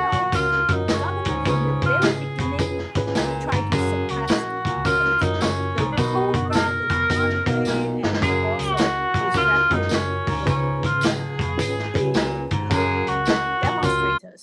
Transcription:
Already playing: F#4
0.12 A#1 A#2, kick, closed hi-hat
0.32 C#2 C#4 F4 F#4 A#4, kick, closed hi-hat, tambourine
0.51 snare
0.68 F#2 C#4 F4 F#4 A#4, kick, closed hi-hat
0.73 D#4
0.88 F#1, snare, closed hi-hat, tambourine
0.93 C#4
1.25 D2 G#2, kick, closed hi-hat
1.45 C#2 G#2 C#3 C#4 F4 G#4 B4, kick, closed hi-hat, tambourine
1.82 G#1, kick, closed hi-hat
1.86 F4
2.02 G#4, snare, closed hi-hat, tambourine
2.39 F1 B2, kick, closed hi-hat
2.59 C#4 F4 G#4 B4, kick, closed hi-hat, tambourine
2.78 snare
2.95 G#1 C#4 F4 G#4 B4, kick, closed hi-hat
3.06 snare
3.15 C#2 A#2, snare, closed hi-hat, tambourine
3.52 G1 G#2, kick, closed hi-hat
3.72 F#1 F#2 C#4 F#4 G#4 A#4 F5, kick, closed hi-hat, tambourine
4.08 C#2 F#4, closed hi-hat
4.28 A#1, snare, closed hi-hat, tambourine
4.65 A#2, kick, closed hi-hat
4.75 C#2
4.85 C#2 C#4 F4 F#4 A#4, kick, closed hi-hat, tambourine
5.05 snare
5.21 F#2 C#4 D#4 F4 F#4 A#4, kick, closed hi-hat
5.33 snare
5.41 F#1 C#4, snare, closed hi-hat, tambourine
5.77 C2 G#2, kick, closed hi-hat
5.92 D4
5.97 B1 B2 B3 D#4 F#4 A#4, kick, closed hi-hat, tambourine
6.34 F#1 F#4, kick, closed hi-hat
6.50 A4, closed hi-hat, tambourine
6.55 A#4, snare
6.90 F1 B2, kick, closed hi-hat
7.09 F#1 B3 D#4 F#4 A#4, kick, closed hi-hat, tambourine
7.29 snare
7.46 B2 B3 D#4 F#4 A#4, kick, closed hi-hat
7.65 B1 A#2, snare, tambourine
8.03 G1 G#2, snare
8.13 snare
8.21 F#1 F#2 C#4 F#4 G#4 A#4 F5, kick, closed hi-hat, tambourine
8.59 C#2 F#4, closed hi-hat
8.77 snare, closed hi-hat, tambourine
9.14 A#1 A#2, kick, closed hi-hat
9.34 C#2 C#4 F4 F#4 A#4, kick, closed hi-hat, tambourine
9.53 snare
9.70 F#2 C#4 F4 F#4 G#4, kick, closed hi-hat
9.74 D#4
9.78 A#4, snare
9.89 F#1, snare, closed hi-hat, tambourine
9.94 C#4
10.27 D2 G#2, kick, open hi-hat
10.45 C#2 G#2 C#3 C#4 F4 G#4 B4, kick, closed hi-hat, tambourine
10.50 C#4
10.83 G#1 F4, kick, closed hi-hat
11.01 snare, closed hi-hat, tambourine
11.05 G#4
11.39 F1 B2, kick, closed hi-hat
11.57 G#1 C#4 F4 G#4 B4, kick, closed hi-hat, tambourine
11.78 snare
11.94 C#3 C#4 F4 G#4 B4, kick, closed hi-hat
12.14 C#2 A#2, snare, closed hi-hat, tambourine
12.51 G1 G#2, kick, closed hi-hat
12.70 F#1 F#2 C#4 F#4 G#4 A4 F5, kick, closed hi-hat, tambourine
12.77 A#4
13.07 C#2 F#4, closed hi-hat
13.25 snare, closed hi-hat, tambourine
13.63 A#1 A#2, kick, closed hi-hat
13.82 C#2 C#4 F4 F#4 A#4, kick, closed hi-hat, tambourine

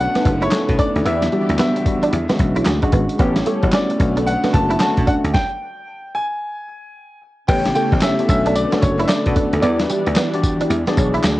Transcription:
Already playing: D3 A3 B3 C#4 D4 F#4
0.00 F#5
0.15 A3 B3 C#4 D4 D#4 A4 B4, muted slap bass stroke, snare, closed hi-hat
0.23 F#1 E4, muted clean electric guitar stroke, kick, closed hi-hat
0.42 E4 C#5, closed hi-hat
0.51 A3 C#4 D4 A4, snare, clap, closed hi-hat
0.69 B2, kick, closed hi-hat
0.79 D4 D5, kick, closed hi-hat
0.95 D2, closed hi-hat
1.05 E2 D3 E3 B3 E4 G4 D5 E5, closed hi-hat
1.22 snare, closed hi-hat
1.32 G3 B3 D4 E4 F#4 G4 D5, closed hi-hat
1.49 D2, muted clean electric guitar stroke, closed hi-hat
1.59 G3 B3 D4 F#4 E5, snare, clap, closed hi-hat
1.76 muted clean electric guitar stroke, closed hi-hat
1.86 G3 B3 D4 F#4, kick, closed hi-hat
2.03 D4 E4 G4 D5, closed hi-hat
2.13 E2 G#3, closed hi-hat
2.29 G#3 B3 C#4 D4 F#4, muted slap bass stroke, snare, closed hi-hat
2.39 B1, muted clean electric guitar stroke, kick, closed hi-hat
2.56 D4 E4 F#4 G#4 C#5, closed hi-hat
2.65 D2, muted clean electric guitar stroke, snare, clap, closed hi-hat
2.82 G#3 C#4 D4 F#4, kick, closed hi-hat
2.92 G#1 B3, kick, closed hi-hat
3.10 closed hi-hat
3.19 A1 G3 A3 B3 C#4 E4 G4 A4 C#5, kick, closed hi-hat
3.36 snare, closed hi-hat
3.46 A3 G4 A4 C#5, closed hi-hat
3.63 A1 B3 C#4 E4 F#4, muted clean electric guitar stroke, kick, closed hi-hat
3.73 C#4 D5, snare, clap, closed hi-hat
3.90 muted clean electric guitar stroke, closed hi-hat
4.00 B1 D3 A3 B3 C#4 D4 F#4, kick, closed hi-hat
4.17 D4 A4 B4 D5, closed hi-hat
4.27 F#5, closed hi-hat
4.44 A3 B3 C#4 D4 F#4 A4 B4 D5, muted slap bass stroke, snare, closed hi-hat
4.53 F#1 A5, muted clean electric guitar stroke, kick, closed hi-hat
4.70 E4, closed hi-hat
4.80 A3 C#4 D4 F#4 A5, snare, clap, closed hi-hat
4.97 B2, kick, closed hi-hat
5.07 D4 F#5, kick, closed hi-hat
5.24 D2, closed hi-hat
5.34 G5, kick, snare
6.15 G#5
7.48 A1 C#3 G3 A3 B3 G4 A4 C#5 G5, kick, closed hi-hat, crash, tambourine
7.65 B3 C#4 E4 G4, snare, closed hi-hat
7.75 A3 G4 A4 C#5 G5, closed hi-hat, tambourine
7.92 A1, muted clean electric guitar stroke, kick, closed hi-hat
8.01 C#4 G4 A4 C#5 E5, snare, clap, closed hi-hat, tambourine
8.19 B3 C#4 E4 G4, muted clean electric guitar stroke, closed hi-hat
8.29 B1 D3 B3 C#4 D4 F#4 A4 E5, kick, closed hi-hat, tambourine
8.46 D4 A4 B4 D5, closed hi-hat
8.55 A4 B4 D5, closed hi-hat, tambourine
8.72 B3 C#4 D4 F#4 A4, muted slap bass stroke, snare, closed hi-hat
8.82 F#1 C#5, muted clean electric guitar stroke, kick, closed hi-hat, tambourine
8.99 E4 A4 B4 D5, closed hi-hat
9.04 E5
9.08 D5, snare, clap, closed hi-hat, tambourine
9.26 B2 B3 D4 F#4 A4 B4 D5, kick, closed hi-hat
9.36 D4, kick, closed hi-hat
9.53 D2 A4 B4 D5, closed hi-hat
9.62 E2 E3 G3 B3 D4 E4 G4 D5, closed hi-hat, tambourine
9.80 D4 F#4 G4 B4, snare, closed hi-hat
9.90 G3 E4 G4 D5, closed hi-hat, tambourine
10.07 D2, muted clean electric guitar stroke, closed hi-hat
10.16 B3 E4 G4 D5, snare, clap, closed hi-hat, tambourine
10.33 D4 F#4 G4 D5, muted clean electric guitar stroke, closed hi-hat
10.43 kick, closed hi-hat, tambourine
10.60 D4 E4 G4 D5, closed hi-hat
10.70 E2 G#3 D4, closed hi-hat, tambourine
10.87 B3 D4 F#4 G#4 D5, muted slap bass stroke, snare, closed hi-hat
10.97 B1 D4 F#4 G#4 C#5, muted clean electric guitar stroke, kick, closed hi-hat, tambourine
11.14 E4, closed hi-hat
11.23 D2, muted clean electric guitar stroke, snare, clap, closed hi-hat, tambourine

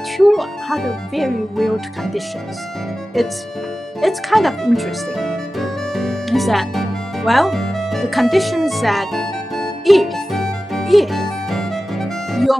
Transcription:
Already playing: D3 A3 D4 F4 A5
0.33 D3 A3 C#6
0.37 D4 F4 A#5
0.57 A5
0.76 G2 D3 G3 A#3 D4 G4 G5
0.97 F5
1.16 G2 D3 G3 A#3 D4 G4 G5
1.56 G2 D3 G3 A#3 D4 G4 A5
1.78 G5
1.95 A2 E3 G3 C#4 E4 F5
2.18 E5
2.34 A2 E3 G3 C#4 E4 F5
2.47 G5
2.56 F5
2.74 A2 E3 G3 C#4 E4
2.86 E5
2.96 C#5
3.14 D3 A3 D4 F4 D5
3.54 D3 A3 D4 F4
3.95 D3 A3 D4 F4 A5
4.17 G5
4.34 D3 F3 A3 D4 E4 F5
4.57 E5
4.74 D3 F3 A3 D4 E4 F5
4.97 D5
5.14 D3 F3 A3 D4 E4 E5
5.37 D5
5.54 G2 B2 D3 G3 B3 G4 C#5
5.76 D5
5.94 G2 B2 D3 G3 B3 G4
6.34 G2 B2 D3 G3 B3 G4 B5
6.55 A5
6.74 G2 D3 G3 A#3 D4 G4 G5
6.94 F5
7.13 G2 D3 G3 A#3 D4 G4 G5
7.33 E5
7.52 G2 D3 G3 A#3 D4 G4 F5
7.74 E5
7.91 A2 E3 A3 C#4 E4 D5
8.13 E5
8.32 A2 E3 A3 C#4 E4
8.71 A2 E3 A3 C#4 E4 C#6
8.91 A#5
9.11 D3 A3 D4 F4 A5
9.32 G5
9.50 D3 A3 D4 F4 A5
9.90 D3 A3 D4 F4 A#5
10.13 A5
10.29 G2 D3 G3 A#3 D4 G4 G5
10.53 F5
10.69 G2 D3 G3 A#3 D4 G4 G5
11.08 G2 D3 G3 A#3 D4 G4 A5
11.31 G5
11.47 A2 E3 G3 C#4 E4 F5
11.71 E5
11.88 A2 E3 G3 C#4 E4 F5
12.00 G5
12.10 F5
12.28 A2 E3 G3 C#4 E4
12.39 E5

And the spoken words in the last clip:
two other very weird conditions. It's it's kind of interesting. Is that well, the conditions that if if your